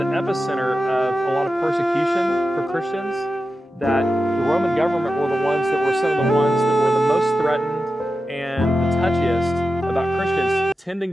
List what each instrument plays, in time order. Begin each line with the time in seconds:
Already playing: grand piano C#3 G#3 C4 D#4 F4, alto saxophone F4
0.27 alto saxophone G4
1.47 alto saxophone F4
2.28 grand piano C4 F4 G4
2.68 alto saxophone G4
3.82 grand piano G2 G3 A#3 F4
3.87 alto saxophone F4, grand piano A4
5.08 alto saxophone G4
6.18 grand piano C3 G3
6.23 grand piano A#3 D4
6.27 grand piano E4 A4, alto saxophone A4
7.40 grand piano A#4
8.00 grand piano C5
8.57 grand piano F2 C3 A3 G4, alto saxophone E4
8.61 alto saxophone F4, grand piano E5
9.82 alto saxophone G4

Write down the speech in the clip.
of the epicenter of a lot of persecution for Christians. That the Roman government were the ones that were some of the ones that were the most threatened and the touchiest about Christians, tending